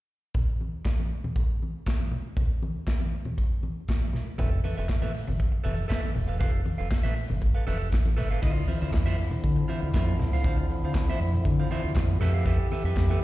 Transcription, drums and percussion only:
0.34 kick, closed hi-hat, muted conga, low conga
0.61 high conga
0.85 kick, snare, clap, closed hi-hat, muted conga
1.00 high conga
1.11 muted conga
1.24 high conga, low conga
1.36 kick, closed hi-hat, muted conga
1.63 high conga
1.86 kick, snare, clap, closed hi-hat
2.00 high conga
2.11 low conga
2.37 kick, closed hi-hat, low conga
2.63 muted conga, high conga
2.87 kick, snare, clap, closed hi-hat
3.00 high conga
3.12 muted conga
3.25 high conga, low conga
3.38 kick, closed hi-hat, muted conga
3.63 muted conga, high conga
3.88 kick, snare, clap, closed hi-hat, muted conga
4.01 high conga
4.13 snare, muted conga, low conga
4.38 kick, closed hi-hat, low conga
4.64 open hi-hat, high conga
4.89 kick, snare, clap, closed hi-hat
5.02 high conga
5.14 open hi-hat, muted conga
5.28 high conga, low conga
5.40 kick, closed hi-hat
5.64 open hi-hat, muted conga, high conga
5.90 kick, snare, clap, closed hi-hat
6.04 high conga
6.15 open hi-hat, low conga
6.41 kick, closed hi-hat, muted conga, low conga
6.66 open hi-hat, muted conga, high conga
6.91 kick, snare, clap, closed hi-hat
7.04 high conga
7.16 open hi-hat, muted conga
7.30 high conga, low conga
7.42 kick, closed hi-hat, muted conga
7.67 open hi-hat, high conga
7.92 kick, snare, clap, closed hi-hat, muted conga
8.06 high conga
8.17 snare, open hi-hat, low conga
8.43 kick, crash
8.68 open hi-hat, muted conga, high conga
8.93 kick, snare, clap, closed hi-hat
9.07 high conga
9.18 open hi-hat, muted conga
9.31 high conga, low conga
9.44 kick, closed hi-hat, muted conga
9.69 open hi-hat, muted conga, high conga
9.94 kick, snare, clap, closed hi-hat, muted conga
10.07 high conga
10.19 snare, open hi-hat, muted conga, low conga
10.44 kick, closed hi-hat
10.70 open hi-hat, high conga
10.94 kick, snare, clap, closed hi-hat, muted conga
11.08 high conga
11.20 open hi-hat, muted conga
11.33 high conga, low conga
11.45 kick, closed hi-hat, muted conga
11.70 open hi-hat, muted conga, high conga
11.95 kick, snare, clap, closed hi-hat
12.09 high conga
12.21 snare, open hi-hat, muted conga, low conga
12.45 kick, closed hi-hat, muted conga
12.71 open hi-hat, high conga
12.96 kick, snare, clap, closed hi-hat
13.10 high conga

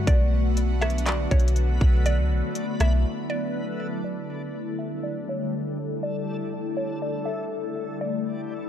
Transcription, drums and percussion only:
0.07 kick, closed hi-hat
0.57 closed hi-hat
0.82 cross-stick, closed hi-hat
0.90 closed hi-hat
0.98 closed hi-hat
1.06 clap, closed hi-hat
1.31 kick, closed hi-hat
1.40 closed hi-hat
1.48 closed hi-hat
1.56 closed hi-hat
1.81 kick
2.06 closed hi-hat
2.55 closed hi-hat
2.80 cross-stick, closed hi-hat

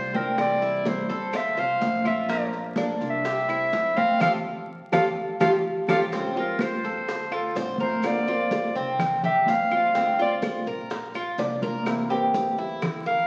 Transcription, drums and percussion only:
0.14 high bongo, high conga, maracas
0.38 high bongo, high conga, claves, maracas
0.62 high bongo, high conga, maracas
0.85 high bongo, high conga, maracas
1.10 high conga, maracas
1.33 high bongo, high conga, claves, maracas
1.57 high bongo, high conga, maracas
1.81 high bongo, low bongo, high conga, maracas
2.05 high bongo, high conga, claves, maracas
2.29 high bongo, high conga, maracas
2.53 high bongo, high conga, maracas
2.76 high bongo, high conga, claves, maracas
3.01 maracas
3.25 high bongo, high conga, maracas
3.49 high bongo, high conga, claves, maracas
3.73 high bongo, low bongo, high conga, maracas
3.97 high bongo, high conga, maracas
4.21 low bongo, low conga, claves, maracas
4.93 low bongo, low conga, claves, maracas
5.41 low bongo, low conga, claves, maracas
5.88 low bongo, low conga, claves, maracas
6.12 high bongo, high conga, maracas
6.36 high bongo, high conga, maracas
6.59 high bongo, high conga, claves, maracas
6.85 maracas
7.07 high bongo, high conga, maracas
7.31 high bongo, high conga, claves, maracas
7.55 high bongo, low bongo, high conga, maracas
7.78 high bongo, high conga, maracas
8.03 high bongo, high conga, claves, maracas
8.27 high bongo, high conga, maracas
8.51 high bongo, high conga, maracas
8.75 high conga, maracas
8.99 high bongo, high conga, low conga, claves, maracas
9.23 high bongo, high conga, low conga, maracas
9.46 high bongo, low bongo, high conga, maracas
9.71 high bongo, claves, maracas
9.95 high bongo, high conga, maracas
10.19 high bongo, high conga, maracas
10.42 high bongo, high conga, claves, maracas
10.66 maracas
10.90 high bongo, high conga, maracas
11.14 high bongo, high conga, claves, maracas
11.38 high bongo, low bongo, high conga, maracas
11.62 high bongo, high conga, maracas
11.86 high bongo, high conga, claves, maracas
12.11 high bongo, high conga, maracas
12.34 high bongo, high conga, maracas
12.58 high conga, maracas
12.82 high bongo, high conga, low conga, claves, maracas
13.06 high bongo, high conga, maracas

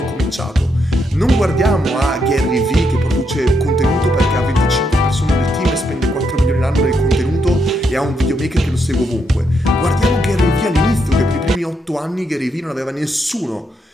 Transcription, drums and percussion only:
0.20 kick, closed hi-hat
0.37 closed hi-hat
0.56 kick, closed hi-hat
0.93 kick, open hi-hat
1.11 closed hi-hat
1.29 kick, snare, closed hi-hat
1.65 kick, closed hi-hat
1.85 snare, closed hi-hat
2.02 kick, closed hi-hat
2.38 kick, closed hi-hat
2.56 closed hi-hat
2.74 kick, snare, closed hi-hat
3.10 kick, closed hi-hat
3.29 closed hi-hat
3.47 kick, closed hi-hat
3.84 kick, open hi-hat
4.02 closed hi-hat
4.20 kick, snare, closed hi-hat
4.56 kick, closed hi-hat
4.75 closed hi-hat
4.92 kick, closed hi-hat
5.29 kick, closed hi-hat
5.47 closed hi-hat
5.65 kick, snare, closed hi-hat
6.02 kick, closed hi-hat
6.20 closed hi-hat
6.38 kick, closed hi-hat
6.75 kick, closed hi-hat
6.93 closed hi-hat
7.11 kick, snare, closed hi-hat
7.47 kick, open hi-hat
7.66 snare, closed hi-hat
7.83 kick, closed hi-hat
8.20 kick, closed hi-hat
8.39 closed hi-hat
8.56 kick, snare, closed hi-hat
8.93 kick, open hi-hat
9.11 closed hi-hat
9.29 kick, closed hi-hat
9.66 kick, closed hi-hat
9.84 closed hi-hat
10.02 kick, snare, closed hi-hat
10.39 kick, closed hi-hat
10.58 closed hi-hat
10.75 kick, closed hi-hat
11.12 kick, closed hi-hat
11.31 closed hi-hat
11.48 kick, snare, closed hi-hat

